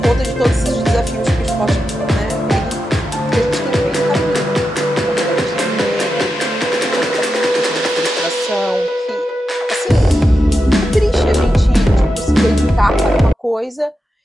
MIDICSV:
0, 0, Header, 1, 8, 480
1, 0, Start_track
1, 0, Tempo, 410959
1, 49, Time_signature, 4, 2, 24, 8
1, 15567, End_track
2, 0, Start_track
2, 0, Title_t, "Felt piano"
2, 0, Program_c, 0, 0
2, 48, Note_on_c, 0, 72, 94
2, 308, Note_off_c, 0, 72, 0
2, 419, Note_on_c, 0, 72, 94
2, 676, Note_off_c, 0, 72, 0
2, 768, Note_on_c, 0, 74, 88
2, 946, Note_off_c, 0, 74, 0
2, 1007, Note_on_c, 0, 77, 93
2, 1267, Note_off_c, 0, 77, 0
2, 1727, Note_on_c, 0, 77, 87
2, 1906, Note_off_c, 0, 77, 0
2, 1967, Note_on_c, 0, 74, 95
2, 2227, Note_off_c, 0, 74, 0
2, 2340, Note_on_c, 0, 74, 87
2, 2596, Note_off_c, 0, 74, 0
2, 2688, Note_on_c, 0, 76, 89
2, 2867, Note_off_c, 0, 76, 0
2, 2928, Note_on_c, 0, 79, 93
2, 3187, Note_off_c, 0, 79, 0
2, 3647, Note_on_c, 0, 81, 89
2, 3826, Note_off_c, 0, 81, 0
2, 3888, Note_on_c, 0, 71, 91
2, 4148, Note_off_c, 0, 71, 0
2, 4260, Note_on_c, 0, 71, 87
2, 4516, Note_off_c, 0, 71, 0
2, 4609, Note_on_c, 0, 71, 85
2, 4787, Note_off_c, 0, 71, 0
2, 4848, Note_on_c, 0, 71, 89
2, 5108, Note_off_c, 0, 71, 0
2, 5219, Note_on_c, 0, 71, 85
2, 5475, Note_off_c, 0, 71, 0
2, 5566, Note_on_c, 0, 71, 84
2, 5746, Note_off_c, 0, 71, 0
2, 5806, Note_on_c, 0, 71, 89
2, 6067, Note_off_c, 0, 71, 0
2, 6178, Note_on_c, 0, 71, 89
2, 6435, Note_off_c, 0, 71, 0
2, 6528, Note_on_c, 0, 72, 89
2, 6707, Note_off_c, 0, 72, 0
2, 6770, Note_on_c, 0, 71, 98
2, 7028, Note_off_c, 0, 71, 0
2, 7141, Note_on_c, 0, 71, 84
2, 7396, Note_off_c, 0, 71, 0
2, 7490, Note_on_c, 0, 72, 83
2, 7667, Note_off_c, 0, 72, 0
2, 7729, Note_on_c, 0, 71, 96
2, 7988, Note_off_c, 0, 71, 0
2, 8100, Note_on_c, 0, 71, 90
2, 8191, Note_off_c, 0, 71, 0
2, 8208, Note_on_c, 0, 71, 100
2, 8468, Note_off_c, 0, 71, 0
2, 8580, Note_on_c, 0, 71, 89
2, 8671, Note_off_c, 0, 71, 0
2, 8690, Note_on_c, 0, 71, 103
2, 8949, Note_off_c, 0, 71, 0
2, 9061, Note_on_c, 0, 71, 89
2, 9152, Note_off_c, 0, 71, 0
2, 9170, Note_on_c, 0, 71, 97
2, 9429, Note_off_c, 0, 71, 0
2, 9542, Note_on_c, 0, 71, 97
2, 9632, Note_off_c, 0, 71, 0
2, 9650, Note_on_c, 0, 71, 97
2, 9872, Note_off_c, 0, 71, 0
2, 9890, Note_on_c, 0, 71, 99
2, 10112, Note_off_c, 0, 71, 0
2, 10130, Note_on_c, 0, 71, 103
2, 10352, Note_off_c, 0, 71, 0
2, 10371, Note_on_c, 0, 71, 103
2, 10592, Note_off_c, 0, 71, 0
2, 10611, Note_on_c, 0, 71, 106
2, 10832, Note_off_c, 0, 71, 0
2, 10849, Note_on_c, 0, 71, 103
2, 11072, Note_off_c, 0, 71, 0
2, 11089, Note_on_c, 0, 71, 104
2, 11312, Note_off_c, 0, 71, 0
2, 11330, Note_on_c, 0, 71, 105
2, 11552, Note_off_c, 0, 71, 0
2, 15567, End_track
3, 0, Start_track
3, 0, Title_t, "Analog synth pad"
3, 0, Program_c, 1, 89
3, 0, Note_on_c, 1, 57, 77
3, 0, Note_on_c, 1, 72, 90
3, 48, Note_on_c, 1, 48, 80
3, 48, Note_on_c, 1, 65, 77
3, 1949, Note_off_c, 1, 48, 0
3, 1949, Note_off_c, 1, 65, 0
3, 1967, Note_on_c, 1, 50, 82
3, 1967, Note_on_c, 1, 65, 77
3, 3842, Note_off_c, 1, 72, 0
3, 3843, Note_off_c, 1, 57, 0
3, 3869, Note_off_c, 1, 65, 0
3, 3888, Note_on_c, 1, 55, 74
3, 3888, Note_on_c, 1, 64, 76
3, 3888, Note_on_c, 1, 71, 93
3, 5789, Note_off_c, 1, 55, 0
3, 5789, Note_off_c, 1, 64, 0
3, 5789, Note_off_c, 1, 71, 0
3, 5807, Note_on_c, 1, 65, 78
3, 5807, Note_on_c, 1, 72, 95
3, 5808, Note_on_c, 1, 57, 76
3, 7681, Note_off_c, 1, 50, 0
3, 7709, Note_off_c, 1, 57, 0
3, 7728, Note_on_c, 1, 48, 85
3, 7729, Note_on_c, 1, 57, 77
3, 9609, Note_off_c, 1, 65, 0
3, 9610, Note_off_c, 1, 72, 0
3, 9629, Note_off_c, 1, 48, 0
3, 9630, Note_off_c, 1, 57, 0
3, 11567, Note_on_c, 1, 71, 76
3, 11568, Note_on_c, 1, 52, 88
3, 11568, Note_on_c, 1, 59, 77
3, 11568, Note_on_c, 1, 76, 96
3, 15567, Note_off_c, 1, 52, 0
3, 15567, Note_off_c, 1, 59, 0
3, 15567, Note_off_c, 1, 71, 0
3, 15567, Note_off_c, 1, 76, 0
3, 15567, End_track
4, 0, Start_track
4, 0, Title_t, "Wobble bass"
4, 0, Program_c, 2, 39
4, 11809, Note_on_c, 2, 38, 102
4, 12311, Note_off_c, 2, 38, 0
4, 12311, Note_on_c, 2, 37, 102
4, 12511, Note_off_c, 2, 37, 0
4, 13380, Note_on_c, 2, 28, 98
4, 13839, Note_off_c, 2, 28, 0
4, 14340, Note_on_c, 2, 38, 97
4, 14799, Note_off_c, 2, 38, 0
4, 14821, Note_on_c, 2, 28, 98
4, 15040, Note_off_c, 2, 28, 0
4, 15567, End_track
5, 0, Start_track
5, 0, Title_t, "Wobble bass"
5, 0, Program_c, 3, 39
5, 11569, Note_on_c, 3, 28, 97
5, 11792, Note_off_c, 3, 28, 0
5, 13009, Note_on_c, 3, 38, 99
5, 13359, Note_off_c, 3, 38, 0
5, 13860, Note_on_c, 3, 28, 97
5, 14079, Note_off_c, 3, 28, 0
5, 15061, Note_on_c, 3, 31, 97
5, 15392, Note_off_c, 3, 31, 0
5, 15410, Note_on_c, 3, 28, 94
5, 15567, Note_off_c, 3, 28, 0
5, 15567, End_track
6, 0, Start_track
6, 0, Title_t, "Riser"
6, 0, Program_c, 4, 103
6, 0, Note_on_c, 4, 60, 80
6, 9649, Note_off_c, 4, 60, 0
6, 15567, End_track
7, 0, Start_track
7, 0, Title_t, "Sub drop"
7, 0, Program_c, 5, 103
7, 11569, Note_on_c, 5, 60, 81
7, 13489, Note_off_c, 5, 60, 0
7, 15567, End_track
8, 0, Start_track
8, 0, Title_t, "Drums"
8, 49, Note_on_c, 9, 36, 93
8, 49, Note_on_c, 9, 38, 58
8, 165, Note_off_c, 9, 36, 0
8, 166, Note_off_c, 9, 38, 0
8, 289, Note_on_c, 9, 42, 76
8, 406, Note_off_c, 9, 42, 0
8, 528, Note_on_c, 9, 38, 59
8, 529, Note_on_c, 9, 36, 99
8, 645, Note_off_c, 9, 36, 0
8, 645, Note_off_c, 9, 38, 0
8, 768, Note_on_c, 9, 46, 89
8, 885, Note_off_c, 9, 46, 0
8, 1008, Note_on_c, 9, 36, 97
8, 1008, Note_on_c, 9, 38, 63
8, 1125, Note_off_c, 9, 36, 0
8, 1125, Note_off_c, 9, 38, 0
8, 1248, Note_on_c, 9, 42, 78
8, 1365, Note_off_c, 9, 42, 0
8, 1488, Note_on_c, 9, 36, 93
8, 1488, Note_on_c, 9, 38, 60
8, 1605, Note_off_c, 9, 36, 0
8, 1605, Note_off_c, 9, 38, 0
8, 1728, Note_on_c, 9, 42, 82
8, 1845, Note_off_c, 9, 42, 0
8, 1968, Note_on_c, 9, 36, 96
8, 1968, Note_on_c, 9, 38, 62
8, 2085, Note_off_c, 9, 36, 0
8, 2085, Note_off_c, 9, 38, 0
8, 2208, Note_on_c, 9, 42, 76
8, 2325, Note_off_c, 9, 42, 0
8, 2448, Note_on_c, 9, 36, 97
8, 2448, Note_on_c, 9, 38, 65
8, 2564, Note_off_c, 9, 38, 0
8, 2565, Note_off_c, 9, 36, 0
8, 2688, Note_on_c, 9, 46, 82
8, 2805, Note_off_c, 9, 46, 0
8, 2927, Note_on_c, 9, 38, 68
8, 2928, Note_on_c, 9, 36, 92
8, 3044, Note_off_c, 9, 38, 0
8, 3045, Note_off_c, 9, 36, 0
8, 3167, Note_on_c, 9, 42, 74
8, 3284, Note_off_c, 9, 42, 0
8, 3408, Note_on_c, 9, 36, 93
8, 3408, Note_on_c, 9, 38, 70
8, 3524, Note_off_c, 9, 38, 0
8, 3525, Note_off_c, 9, 36, 0
8, 3648, Note_on_c, 9, 42, 78
8, 3764, Note_off_c, 9, 42, 0
8, 3888, Note_on_c, 9, 36, 91
8, 3888, Note_on_c, 9, 38, 74
8, 4004, Note_off_c, 9, 38, 0
8, 4005, Note_off_c, 9, 36, 0
8, 4128, Note_on_c, 9, 38, 75
8, 4128, Note_on_c, 9, 42, 73
8, 4245, Note_off_c, 9, 38, 0
8, 4245, Note_off_c, 9, 42, 0
8, 4368, Note_on_c, 9, 36, 98
8, 4368, Note_on_c, 9, 38, 76
8, 4485, Note_off_c, 9, 36, 0
8, 4485, Note_off_c, 9, 38, 0
8, 4607, Note_on_c, 9, 38, 73
8, 4607, Note_on_c, 9, 46, 86
8, 4724, Note_off_c, 9, 38, 0
8, 4724, Note_off_c, 9, 46, 0
8, 4847, Note_on_c, 9, 38, 76
8, 4848, Note_on_c, 9, 36, 96
8, 4964, Note_off_c, 9, 38, 0
8, 4965, Note_off_c, 9, 36, 0
8, 5088, Note_on_c, 9, 38, 78
8, 5088, Note_on_c, 9, 42, 74
8, 5204, Note_off_c, 9, 38, 0
8, 5204, Note_off_c, 9, 42, 0
8, 5327, Note_on_c, 9, 38, 76
8, 5328, Note_on_c, 9, 36, 94
8, 5444, Note_off_c, 9, 38, 0
8, 5445, Note_off_c, 9, 36, 0
8, 5567, Note_on_c, 9, 38, 81
8, 5567, Note_on_c, 9, 42, 76
8, 5684, Note_off_c, 9, 38, 0
8, 5684, Note_off_c, 9, 42, 0
8, 5808, Note_on_c, 9, 36, 92
8, 5808, Note_on_c, 9, 38, 81
8, 5924, Note_off_c, 9, 38, 0
8, 5925, Note_off_c, 9, 36, 0
8, 6048, Note_on_c, 9, 38, 85
8, 6048, Note_on_c, 9, 42, 78
8, 6165, Note_off_c, 9, 38, 0
8, 6165, Note_off_c, 9, 42, 0
8, 6288, Note_on_c, 9, 36, 94
8, 6288, Note_on_c, 9, 38, 80
8, 6405, Note_off_c, 9, 36, 0
8, 6405, Note_off_c, 9, 38, 0
8, 6528, Note_on_c, 9, 38, 89
8, 6528, Note_on_c, 9, 46, 89
8, 6645, Note_off_c, 9, 38, 0
8, 6645, Note_off_c, 9, 46, 0
8, 6768, Note_on_c, 9, 36, 98
8, 6768, Note_on_c, 9, 38, 86
8, 6885, Note_off_c, 9, 36, 0
8, 6885, Note_off_c, 9, 38, 0
8, 7008, Note_on_c, 9, 38, 84
8, 7008, Note_on_c, 9, 42, 71
8, 7125, Note_off_c, 9, 38, 0
8, 7125, Note_off_c, 9, 42, 0
8, 7248, Note_on_c, 9, 36, 96
8, 7248, Note_on_c, 9, 38, 89
8, 7365, Note_off_c, 9, 36, 0
8, 7365, Note_off_c, 9, 38, 0
8, 7487, Note_on_c, 9, 38, 87
8, 7487, Note_on_c, 9, 42, 77
8, 7604, Note_off_c, 9, 38, 0
8, 7604, Note_off_c, 9, 42, 0
8, 7727, Note_on_c, 9, 38, 89
8, 7728, Note_on_c, 9, 36, 95
8, 7844, Note_off_c, 9, 38, 0
8, 7845, Note_off_c, 9, 36, 0
8, 7859, Note_on_c, 9, 38, 81
8, 7967, Note_off_c, 9, 38, 0
8, 7967, Note_on_c, 9, 38, 93
8, 7967, Note_on_c, 9, 42, 80
8, 8084, Note_off_c, 9, 38, 0
8, 8084, Note_off_c, 9, 42, 0
8, 8099, Note_on_c, 9, 38, 78
8, 8208, Note_off_c, 9, 38, 0
8, 8208, Note_on_c, 9, 36, 99
8, 8208, Note_on_c, 9, 38, 97
8, 8325, Note_off_c, 9, 36, 0
8, 8325, Note_off_c, 9, 38, 0
8, 8339, Note_on_c, 9, 38, 79
8, 8448, Note_off_c, 9, 38, 0
8, 8448, Note_on_c, 9, 38, 94
8, 8448, Note_on_c, 9, 46, 94
8, 8565, Note_off_c, 9, 38, 0
8, 8565, Note_off_c, 9, 46, 0
8, 8579, Note_on_c, 9, 38, 84
8, 8688, Note_off_c, 9, 38, 0
8, 8688, Note_on_c, 9, 36, 98
8, 8688, Note_on_c, 9, 38, 97
8, 8804, Note_off_c, 9, 38, 0
8, 8805, Note_off_c, 9, 36, 0
8, 8819, Note_on_c, 9, 38, 87
8, 8928, Note_off_c, 9, 38, 0
8, 8928, Note_on_c, 9, 38, 93
8, 8928, Note_on_c, 9, 42, 75
8, 9045, Note_off_c, 9, 38, 0
8, 9045, Note_off_c, 9, 42, 0
8, 9059, Note_on_c, 9, 38, 86
8, 9168, Note_off_c, 9, 38, 0
8, 9168, Note_on_c, 9, 36, 99
8, 9168, Note_on_c, 9, 38, 96
8, 9285, Note_off_c, 9, 36, 0
8, 9285, Note_off_c, 9, 38, 0
8, 9299, Note_on_c, 9, 38, 88
8, 9408, Note_off_c, 9, 38, 0
8, 9408, Note_on_c, 9, 38, 104
8, 9408, Note_on_c, 9, 42, 81
8, 9525, Note_off_c, 9, 38, 0
8, 9525, Note_off_c, 9, 42, 0
8, 9539, Note_on_c, 9, 38, 90
8, 9656, Note_off_c, 9, 38, 0
8, 11088, Note_on_c, 9, 38, 59
8, 11205, Note_off_c, 9, 38, 0
8, 11220, Note_on_c, 9, 48, 59
8, 11329, Note_on_c, 9, 38, 89
8, 11337, Note_off_c, 9, 48, 0
8, 11445, Note_off_c, 9, 38, 0
8, 11459, Note_on_c, 9, 45, 86
8, 11568, Note_on_c, 9, 49, 99
8, 11569, Note_on_c, 9, 36, 115
8, 11576, Note_off_c, 9, 45, 0
8, 11685, Note_off_c, 9, 49, 0
8, 11686, Note_off_c, 9, 36, 0
8, 11808, Note_on_c, 9, 42, 81
8, 11925, Note_off_c, 9, 42, 0
8, 11940, Note_on_c, 9, 36, 102
8, 12057, Note_off_c, 9, 36, 0
8, 12289, Note_on_c, 9, 46, 96
8, 12405, Note_off_c, 9, 46, 0
8, 12528, Note_on_c, 9, 38, 121
8, 12645, Note_off_c, 9, 38, 0
8, 12768, Note_on_c, 9, 42, 77
8, 12769, Note_on_c, 9, 36, 61
8, 12885, Note_off_c, 9, 42, 0
8, 12886, Note_off_c, 9, 36, 0
8, 13249, Note_on_c, 9, 42, 85
8, 13365, Note_off_c, 9, 42, 0
8, 13489, Note_on_c, 9, 36, 115
8, 13606, Note_off_c, 9, 36, 0
8, 13728, Note_on_c, 9, 38, 64
8, 13728, Note_on_c, 9, 42, 82
8, 13845, Note_off_c, 9, 38, 0
8, 13845, Note_off_c, 9, 42, 0
8, 13860, Note_on_c, 9, 36, 104
8, 13977, Note_off_c, 9, 36, 0
8, 14209, Note_on_c, 9, 46, 93
8, 14326, Note_off_c, 9, 46, 0
8, 14449, Note_on_c, 9, 38, 125
8, 14565, Note_off_c, 9, 38, 0
8, 14689, Note_on_c, 9, 42, 79
8, 14806, Note_off_c, 9, 42, 0
8, 14821, Note_on_c, 9, 36, 64
8, 14937, Note_off_c, 9, 36, 0
8, 15169, Note_on_c, 9, 42, 81
8, 15286, Note_off_c, 9, 42, 0
8, 15409, Note_on_c, 9, 36, 117
8, 15526, Note_off_c, 9, 36, 0
8, 15567, End_track
0, 0, End_of_file